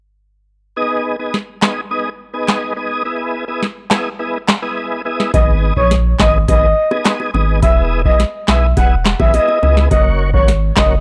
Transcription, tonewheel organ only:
0.76 B3 D#4 G#4 D#5
1.19 B3 D#4 G#4 D#5
1.62 B3 D#4 G#4 D#5
1.91 B3 D#4 G#4 D#5
2.34 B3 D#4 G#4 D#5
2.76 B3 D#4 G#4 D#5
3.05 B3 E4 G#4 D#5
3.48 B3 E4 G#4 D#5
3.91 B3 E4 G#4 D#5
4.19 B3 E4 G#4 D#5
4.62 B3 E4 G#4 D#5
5.05 B3 E4 G#4 D#5
5.34 B3 D#4 G#4 D#5
5.76 B3 D#4 G#4 D#5
6.19 B3 D#4 G#4 D#5
6.48 B3 D#4 G#4 D#5
6.91 B3 D#4 G#4 D#5
7.34 B3 D#4 G#4 D#5
7.62 B3 E4 G#4 D#5
8.05 B3 E4 G#4 D#5
8.48 B3 E4 G#4 D#5
8.77 B3 E4 G#4 D#5
9.19 B3 E4 G#4 D#5
9.62 B3 E4 G#4 D#5
9.91 A#3 C#4 F#4 C#5
10.34 A#3 C#4 F#4 C#5
10.76 A#3 C#4 F#4 C#5

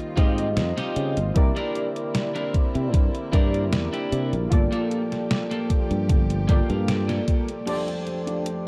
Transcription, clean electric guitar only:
0.17 C4 D#4 F4 G4
0.77 C4 D#4 F4 G4
1.56 D4 E4 A#4
2.14 muted clean electric guitar stroke
2.35 D4 E4 A#4
2.75 muted clean electric guitar stroke
2.93 muted clean electric guitar stroke
3.33 D4 E4 A#4
3.93 D4 E4 G4
4.72 A#3 F4 A4
5.30 muted clean electric guitar stroke
5.51 A#3 F4 A4
5.91 muted clean electric guitar stroke
6.09 muted clean electric guitar stroke
6.49 A#3 F4 G4 G5
6.70 F5
6.89 D5
7.09 A#3 F4 A4
7.67 D4 F4 G4 A4
8.07 muted clean electric guitar stroke
8.27 D4 F4 G4 A4

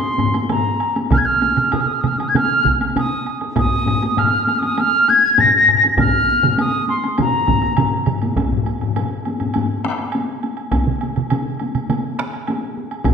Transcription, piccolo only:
Already playing: C6
0.51 A#5
1.13 F6
1.17 G#6
1.25 F6
1.72 D#6
1.80 F6
1.87 D#6
1.94 F6
2.01 D#6
2.07 F6
2.18 D#6
2.28 G#6
2.36 F6
2.98 D#6
3.59 D#6
4.18 F6
4.58 D#6
4.79 F6
5.09 G#6
5.40 A#6
5.99 F6
6.60 D#6
6.89 C6
7.21 A#5

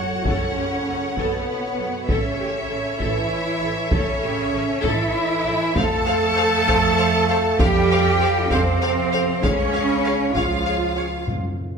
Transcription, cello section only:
Already playing: F#4
0.26 C#4
1.18 B3
2.10 C#4
3.01 E4
3.93 C#4
4.84 E4
5.76 A4
7.60 G4
8.52 C4
9.43 C#4
10.36 F4

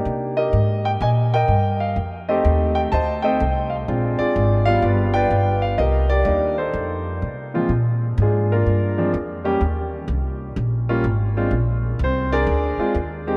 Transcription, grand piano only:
Already playing: A#3 D4 D#4 G4
0.37 G4 A#4 D#5
0.85 G5
1.02 D#5 G#5
1.34 A#4 D#5 G5
1.80 F5
2.29 A3 C4 D#4 G4 A4 C5 D#5
2.75 G5
2.92 C5 D#5 A5
3.22 A3 C4 D#4 A4 C5 D#5 G5
3.70 F5
3.88 G#3 C4 D4 F4
4.19 F4 G#4 D5
4.66 G3 B3 D4 F4 F5
4.82 F4 B4 D5
5.14 B4 D5 G5
5.62 F5
5.78 G4 A#4 D#5
6.10 G4 A#4 D5
6.26 G3 A#3 D4 D#4
6.58 D#4 A4 C5
7.54 A#2 F3 G#3 C4 F4
8.22 G#3 D4 F4 G#4
8.52 A#3 D4 F4 A#4
8.98 F3 G#3 C4 D4
9.45 G3 A#3 C#4 G4
10.89 G3 A#3 C#4 F4
11.37 G#3 C4 D4 F4
12.04 C4 C5
12.32 D4 G#4 A#4 D5
12.80 G#3 C4 D4 F4
13.27 G#3 C4 D#4 G4

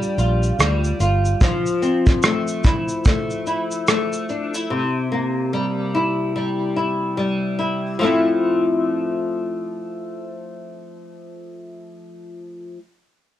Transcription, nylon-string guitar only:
Already playing: G3 D4 F4
0.18 F4
0.59 G3
1.00 F4
1.41 F3
1.82 C4
2.24 A3
2.65 E4
3.06 A3
3.47 E4
3.89 A3
4.30 D4
4.54 E4
4.71 C3
5.12 A#3
5.53 G3
5.95 E4
6.36 G3
6.76 E4
7.17 G3
7.58 E4
7.99 F3 A3
8.03 C4 E4

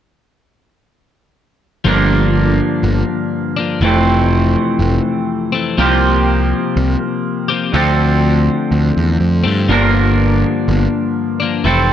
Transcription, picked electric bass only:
1.85 G1
2.83 G1
3.81 F1
4.79 F1
5.78 C2
6.76 C2
7.74 D2
8.71 D2
8.97 E2
9.20 F2
9.45 G2
9.69 G1
10.68 G1
11.65 F1

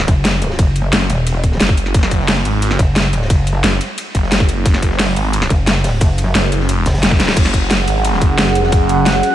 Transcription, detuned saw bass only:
0.93 F#1
1.60 F#1
1.94 F#1
2.45 G#1
3.64 F#1
4.15 F#1
4.66 F#1
5.16 G#1
6.35 F#1
6.52 F#1
7.03 F#1
7.37 F#1
7.88 G#1
8.22 F#1
8.72 F#1
9.06 F#1

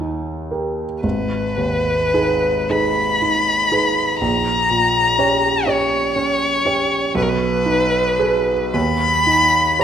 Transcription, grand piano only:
Already playing: D#2
0.00 D#4
0.51 G4 A#4
1.03 G#1
1.57 D#2
2.14 D#4 G#4 B4
2.70 D#4 G#4 B4
3.22 D#4
3.71 D#4 G#4 B4
4.21 A#1
4.70 A#2
5.18 C#4 G4 C#5
5.66 C#4 G4 C#5
6.16 C#4
6.65 C#4 G4 C#5
7.15 B1
7.66 D#4
8.19 G#4 B4
8.74 D#2
9.26 D#4
9.79 G4 C#5

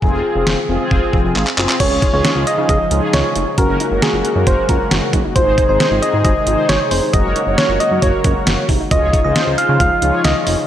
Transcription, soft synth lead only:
Already playing: G#4
1.80 C#5
2.14 C#5
2.47 D#5
2.69 D#5
3.14 C#5
3.58 A#4
4.03 G#4
4.47 C5
4.69 A#4
5.36 C5
5.69 C5
6.02 D#5
6.25 D#5
6.69 C#5
6.91 C5
7.13 D#5
7.58 C#5
7.80 D#5
8.02 C#5
8.91 D#5
9.24 D#5
9.58 F5
9.80 F5
10.25 D#5

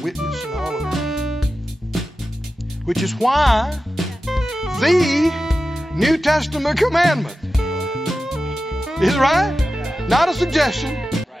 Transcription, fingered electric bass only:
0.15 D2
0.54 C2
0.80 D2
1.17 B1
1.42 A1
1.82 A1
2.18 A1
2.58 A1
2.95 A2
3.35 C#2
3.47 C#2
3.86 F#2
4.23 A1
4.62 G1
4.74 G2
5.00 F#2
5.25 E2
5.50 D2
5.90 D2
6.27 D2
6.67 D2
7.04 D3
7.43 F#2
7.54 F#2
7.95 C3
8.32 D2
8.71 C2
8.97 D2
9.33 D2
9.59 A1
9.98 A1
10.35 A1
10.74 A1
11.11 A2

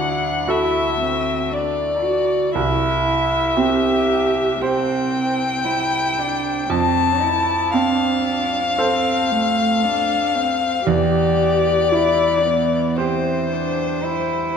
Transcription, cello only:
Already playing: D4
0.47 E4
1.01 C4
1.51 D4
2.03 F#4
2.53 E4
3.56 G4
4.60 C4
5.65 E4
6.18 D4
6.70 C4
7.21 E4
7.74 D4
8.79 C4
9.30 A3
9.82 D4
10.35 C4
10.86 G4
11.93 E4
12.45 B3
12.97 C4
13.50 D4
14.03 E4

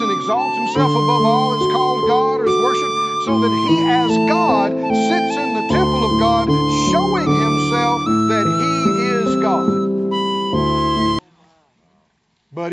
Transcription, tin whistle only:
Already playing: D6
0.36 A5
0.78 C6
2.47 D6
3.20 D6
3.28 C6
3.68 B5
4.10 A5
4.83 A5
4.90 G5
5.30 A5
5.70 C6
6.48 C6
7.17 E6
7.26 D6
8.06 E6
10.11 B5
10.54 C6

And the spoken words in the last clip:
and exalts himself above all that's called God or is worshiped, so that he as God sits in the temple of God, showing himself that he is God. But